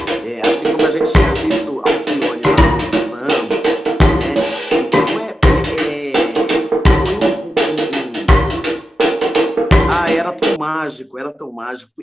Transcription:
0.07 closed hi-hat medium
0.43 closed hi-hat medium
0.43 high bongo medium
0.65 closed hi-hat soft
0.65 high bongo medium
0.79 closed hi-hat medium
0.79 high bongo medium
1.00 high bongo medium
1.15 kick loud
1.15 cross-stick loud
1.15 closed hi-hat medium
1.35 closed hi-hat medium
1.50 closed hi-hat medium
1.50 low bongo medium
1.85 closed hi-hat medium
1.85 high bongo medium
2.07 closed hi-hat medium
2.07 high bongo soft
2.22 closed hi-hat medium
2.22 high bongo soft
2.43 cross-stick medium
2.43 closed hi-hat soft
2.58 kick loud
2.58 cross-stick loud
2.58 closed hi-hat medium
2.79 closed hi-hat medium
2.93 closed hi-hat medium
2.93 low bongo medium
3.28 closed hi-hat medium
3.28 high bongo medium
3.50 closed hi-hat soft
3.50 high bongo medium
3.64 closed hi-hat medium
3.64 high bongo medium
3.85 closed hi-hat soft
3.85 high bongo medium
4.00 kick loud
4.00 cross-stick loud
4.00 closed hi-hat medium
4.21 closed hi-hat medium
4.36 open hi-hat medium
4.36 low bongo medium
4.71 closed hi-hat medium
4.71 high bongo medium
4.92 cross-stick medium
4.92 closed hi-hat medium
4.92 high bongo soft
5.07 closed hi-hat medium
5.43 kick loud
5.43 cross-stick loud
5.43 closed hi-hat medium
5.64 closed hi-hat medium
5.78 closed hi-hat medium
6.14 closed hi-hat medium
6.14 high bongo medium
6.35 closed hi-hat soft
6.35 high bongo medium
6.49 closed hi-hat medium
6.49 high bongo medium
6.72 high bongo medium
6.85 kick loud
6.85 cross-stick loud
6.85 closed hi-hat medium
7.06 closed hi-hat medium
7.21 closed hi-hat medium
7.21 low bongo medium
7.57 closed hi-hat medium
7.57 high bongo medium
7.78 closed hi-hat medium
7.78 high bongo soft
7.93 closed hi-hat medium
8.14 closed hi-hat soft
8.28 kick loud
8.28 cross-stick loud
8.28 closed hi-hat medium
8.50 closed hi-hat soft
8.64 closed hi-hat medium
9.00 closed hi-hat medium
9.00 high bongo medium
9.21 closed hi-hat soft
9.21 high bongo medium
9.35 closed hi-hat medium
9.35 high bongo medium
9.57 high bongo medium
9.71 kick loud
9.71 cross-stick loud
9.71 closed hi-hat medium
9.92 closed hi-hat medium
10.07 closed hi-hat medium
10.07 low bongo medium
10.42 closed hi-hat medium
10.42 high bongo medium

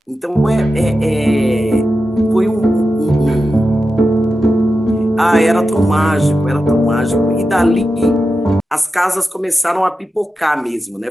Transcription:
0.35 3.04 D2 soft
0.80 1.54 A2 soft
1.26 1.68 A3 soft
1.26 1.68 F4 soft
1.26 1.68 A4 soft
1.71 2.13 A3 soft
1.71 2.13 F4 soft
1.71 2.14 A4 soft
2.16 2.61 A3 soft
2.62 3.04 A3 soft
2.62 3.04 F4 soft
2.62 3.04 A4 soft
3.08 5.73 D2 soft
3.53 4.25 A2 soft
3.98 4.39 A3 soft
3.98 4.39 F4 soft
3.98 4.39 A4 soft
4.42 4.83 A3 soft
4.42 4.83 F4 soft
4.42 4.84 A4 soft
4.86 5.31 A3 soft
5.32 5.73 A3 soft
5.32 5.73 F4 soft
5.32 5.73 A4 soft
5.76 8.42 G2 soft
6.20 6.92 D3 soft
6.66 7.07 A#3 soft
6.66 7.07 D4 soft
6.66 7.07 A4 soft
7.11 7.52 A#3 soft
7.11 7.52 D4 soft
7.11 7.53 A4 soft
7.57 8.01 A#3 soft
8.02 8.43 A#3 soft
8.02 8.44 D4 soft
8.02 8.43 A4 soft
8.45 8.60 G2 soft

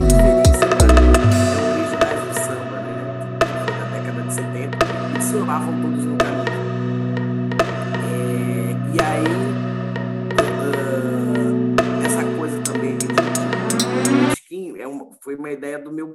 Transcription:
0.00 0.26 A1 loud
0.00 1.28 B3 medium
0.00 1.28 F#4 medium
0.00 1.31 E5 medium
0.10 closed hi-hat medium
0.19 cross-stick soft
0.45 kick medium
0.45 closed hi-hat medium
0.45 tambourine soft
0.54 cross-stick soft
0.62 snare medium
0.72 snare medium
0.80 1.13 B1 loud
0.80 closed hi-hat medium
0.80 tambourine soft
0.89 snare medium
0.89 closed hi-hat soft
0.97 snare medium
1.14 snare loud
1.14 closed hi-hat medium
1.24 mid tom loud
1.31 12.44 B3 medium
1.31 12.44 F#4 medium
1.31 4.10 C#5 medium
1.31 crash medium
1.59 cross-stick soft
1.93 cross-stick soft
2.01 snare loud
2.11 cross-stick medium
2.37 cross-stick medium
3.41 snare loud
3.68 cross-stick medium
4.11 6.89 B4 medium
4.38 cross-stick soft
4.73 cross-stick soft
4.81 snare loud
4.90 cross-stick soft
5.15 cross-stick medium
6.20 snare loud
6.47 cross-stick medium
6.90 9.68 C#5 medium
7.17 cross-stick soft
7.52 cross-stick soft
7.59 snare loud
7.69 cross-stick soft
7.94 cross-stick medium
8.99 snare loud
9.26 cross-stick medium
9.68 12.47 A4 medium
9.96 cross-stick soft
10.31 cross-stick soft
10.38 snare loud
10.48 cross-stick medium
10.73 cross-stick medium
11.35 cross-stick soft
11.78 snare loud
12.05 cross-stick medium
12.48 14.34 B3 medium
12.48 14.34 F#4 medium
12.48 14.34 C#5 medium
12.48 riser medium
12.65 closed hi-hat medium
12.75 cross-stick soft
13.00 closed hi-hat medium
13.10 cross-stick soft
13.18 snare loud
13.27 cross-stick medium
13.35 closed hi-hat medium
13.53 cross-stick medium
13.70 closed hi-hat medium
13.80 tambourine medium
14.05 closed hi-hat medium

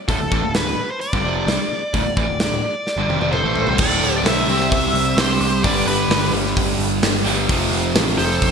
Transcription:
0.08 0.18 D1 loud
0.08 0.19 D2 loud
0.08 0.19 A2 loud
0.08 0.52 A4 medium
0.08 kick loud
0.08 open hi-hat soft
0.18 0.30 D1 medium
0.18 0.30 D2 medium
0.18 0.30 A2 medium
0.31 0.41 A1 medium
0.31 0.42 A2 medium
0.31 0.42 E3 medium
0.31 kick loud
0.42 0.64 D1 medium
0.42 0.62 D2 medium
0.42 0.62 A2 medium
0.54 0.91 B4 medium
0.54 snare loud
0.54 open hi-hat soft
0.65 0.76 D1 medium
0.65 0.76 D2 medium
0.65 0.78 A2 medium
0.65 snare soft
0.77 muted picked electric bass stroke soft
0.77 muted overdriven electric guitar stroke medium
0.91 1.00 C5 medium
1.01 3.29 D5 loud
1.01 open hi-hat soft
1.13 1.23 G1 medium
1.13 1.24 G2 medium
1.13 1.24 D3 medium
1.13 kick loud
1.23 1.45 F1 medium
1.23 1.47 F2 loud
1.23 1.47 C3 medium
1.23 1.47 F3 medium
1.47 1.57 C2 medium
1.47 1.59 C3 medium
1.47 1.59 G3 medium
1.47 snare loud
1.47 open hi-hat soft
1.58 muted picked electric bass stroke soft
1.58 muted overdriven electric guitar stroke medium
1.69 muted picked electric bass stroke soft
1.69 muted overdriven electric guitar stroke soft
1.93 2.03 D1 loud
1.93 2.04 D2 loud
1.93 2.05 A2 loud
1.93 kick loud
1.93 open hi-hat soft
2.03 2.15 D1 medium
2.03 2.17 D2 medium
2.03 2.16 A2 medium
2.17 2.27 A1 medium
2.17 2.28 A2 medium
2.17 2.28 E3 medium
2.17 kick loud
2.28 2.50 D1 medium
2.28 2.48 D2 medium
2.28 2.48 A2 medium
2.40 snare loud
2.40 open hi-hat medium
2.52 2.62 D1 medium
2.52 2.63 D2 medium
2.52 2.64 A2 medium
2.63 muted picked electric bass stroke soft
2.63 muted overdriven electric guitar stroke medium
2.87 snare soft
2.96 3.07 G1 medium
2.96 3.09 G2 medium
2.96 3.10 D3 medium
3.08 3.19 F1 medium
3.08 3.20 F2 medium
3.08 3.21 C3 medium
3.08 high tom medium
3.20 3.42 F1 medium
3.20 3.44 F2 medium
3.20 3.44 C3 loud
3.20 3.44 F3 medium
3.20 high tom medium
3.32 3.76 A4 medium
3.32 3.75 C5 medium
3.32 mid tom medium
3.44 3.66 A1 medium
3.44 3.67 A2 medium
3.44 3.67 E3 medium
3.44 3.68 A3 medium
3.56 floor tom medium
3.67 3.78 C2 loud
3.67 3.79 C3 medium
3.67 3.79 G3 loud
3.67 floor tom medium
3.78 4.00 D1 medium
3.78 4.47 D2 loud
3.78 4.48 A2 loud
3.78 4.16 A4 medium
3.78 4.16 D5 medium
3.78 kick loud
3.78 crash loud
3.83 4.49 D3 loud
4.02 4.23 D1 medium
4.02 open hi-hat medium
4.17 4.25 B4 medium
4.17 4.25 D5 medium
4.24 4.46 B1 medium
4.24 4.70 C5 medium
4.24 4.69 E5 loud
4.24 snare loud
4.24 open hi-hat medium
4.47 4.69 C2 medium
4.47 5.62 C3 loud
4.47 5.63 G3 loud
4.47 5.64 C4 loud
4.47 open hi-hat medium
4.61 snare soft
4.70 4.93 C2 medium
4.70 5.15 C5 medium
4.70 5.19 E5 loud
4.70 kick loud
4.70 open hi-hat medium
4.94 5.15 C2 medium
4.94 open hi-hat medium
5.16 5.38 C2 medium
5.16 5.62 C3 medium
5.16 5.63 G3 medium
5.16 5.63 C4 medium
5.16 5.62 G4 medium
5.16 5.61 C5 medium
5.16 snare loud
5.16 open hi-hat medium
5.40 5.62 C2 medium
5.40 open hi-hat medium
5.63 5.85 G1 loud
5.63 7.24 G2 loud
5.63 7.25 D3 loud
5.63 7.25 G3 loud
5.63 5.86 B4 medium
5.63 5.87 D5 medium
5.63 kick loud
5.63 open hi-hat medium
5.85 6.07 G1 medium
5.85 6.30 B4 medium
5.85 open hi-hat medium
5.90 6.32 G4 medium
6.08 6.30 G1 medium
6.08 snare loud
6.08 open hi-hat medium
6.32 6.54 G1 medium
6.32 7.48 G2 medium
6.32 7.48 D3 medium
6.32 7.47 G3 medium
6.32 open hi-hat medium
6.46 snare soft
6.57 6.78 G1 medium
6.57 kick loud
6.57 open hi-hat medium
6.79 7.00 G1 medium
6.79 open hi-hat medium
7.02 7.24 G1 medium
7.02 snare loud
7.02 open hi-hat medium
7.25 7.46 G1 medium
7.25 7.48 D3 medium
7.25 7.48 G3 loud
7.25 open hi-hat medium
7.29 7.48 G2 medium
7.49 7.70 F1 medium
7.49 8.51 F2 loud
7.49 8.51 C3 loud
7.49 8.51 F3 loud
7.49 kick loud
7.49 open hi-hat medium
7.71 7.93 F1 medium
7.71 open hi-hat medium
7.95 8.16 A1 medium
7.95 snare loud
7.95 open hi-hat medium
8.17 8.39 F1 medium
8.17 8.51 F2 medium
8.17 8.51 C3 medium
8.17 8.51 F3 medium
8.17 8.51 A4 loud
8.17 8.51 C5 loud
8.17 open hi-hat medium
8.31 snare soft
8.42 8.51 F1 medium
8.42 kick loud
8.42 open hi-hat medium

